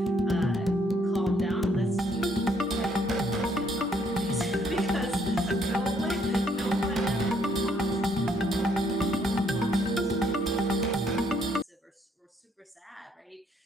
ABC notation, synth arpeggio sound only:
X:1
M:4/4
L:1/16
Q:"Swing 16ths" 1/4=124
K:Gdor
V:1 name="Synth arpeggio sound" clef=bass
z16 | G, z F z G, D z G, G, z G, z B, D z D | G, z G, z F, G z G, G, z G, z F, G z G, | G, z F z G, D z G, G, z G, z B, D z D |
G, z G, z F, G z G, G, z D D G, G, G B, | G, z F z G, D z G, G, z G, z B, D z D |]